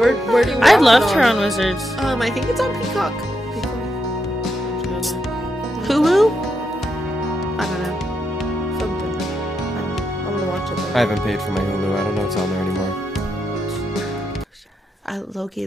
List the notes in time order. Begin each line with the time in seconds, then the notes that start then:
Already playing: A#2 G#3 A#3 G#4 A#4 C#5 F5 G#5 C#6
0.03 C#4 F#4 C#5, floor tom, tambourine
0.23 G#3
0.42 G#1 G#2 G#3 G#4 C#5 D#5 D#6, kick, floor tom, tambourine
0.63 C#4
0.83 D#4 G#4, tambourine
1.03 D#4, floor tom
1.22 C#4 D#4 C#5, snare, tambourine
1.43 G#4
1.62 G#1 D#4, kick
1.82 C#4
2.01 G#1 G#3 F4 A#5 C6, kick, tambourine
2.23 C4
2.42 D#4 A#4, kick, tambourine
2.63 D#4, floor tom
2.82 C4 D#4 C5, snare, tambourine
3.03 A#4
3.22 G#1 D#4 G#4, floor tom, tambourine
3.43 C4
3.62 B1 B2 B3 F#4 D#5, kick, floor tom, tambourine
3.84 B3
4.04 F#3 A#4, tambourine
4.24 D#4, floor tom
4.44 B3, snare, tambourine
4.64 A#4
4.84 B1 D#4, kick, tambourine
5.04 B3
5.24 B1 B2 D#4 F4, kick
5.44 B3
5.63 B3 A#4, tambourine
5.83 D#4, floor tom
6.03 B3 D#4 F#4, snare, tambourine
6.23 A#4
6.43 B3 D#4, floor tom, tambourine
6.63 B3
6.82 D#2 D#3 F#4 F#5 C#6, kick, floor tom, tambourine
7.02 C#4
7.22 A#3 A#4, tambourine
7.42 D#4, floor tom
7.61 C#4 F#4 G#4, snare, tambourine
7.81 A#4
8.00 D#2 D#4 F#4, kick, tambourine
8.20 C#4
8.40 D#2 D#3 A#3, kick, tambourine
8.59 C#4
8.79 F#4 A#4, kick, tambourine
8.99 D#4, floor tom
9.18 C#4 G#4, snare, tambourine
9.39 A#4
9.58 F1 A#3 D#4, floor tom, tambourine
9.78 C#4
9.97 F#1 F#3 F#4 G#4 C#5, kick, floor tom, tambourine
10.18 C#4
10.37 C#4 G#4, tambourine
10.57 F#4, floor tom
10.77 C#4 G#4 C#5, snare, tambourine
10.97 G#4
11.17 F#1 F#4, kick, tambourine
11.37 C#4
11.56 F#1 F#3 C#4 F#4, kick, floor tom, tambourine
11.77 C#4
11.97 G#4 C#5, tambourine
12.16 F#4, floor tom
12.36 C#4 G#4, snare, tambourine
12.56 G#4
12.76 C#4 F#4, floor tom, tambourine
12.96 C#4
13.15 G#1 G#2 G#3 D#4 G#4 F5, kick, floor tom, tambourine
13.36 C#4
13.55 F4 G#4, tambourine
13.75 F4, floor tom
13.95 G#3 C#4, snare, tambourine
14.15 G#4
14.35 G#1 F4, kick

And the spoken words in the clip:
Where where do you? I watch loved it her on Wizards. um, I think it's on Peacock, Peacock? I have to go there. Hulu. I don't know. Something. I don't know. I want to watch it though. I haven't paid for my Hulu. I don't know what's on there anymore. I Loki.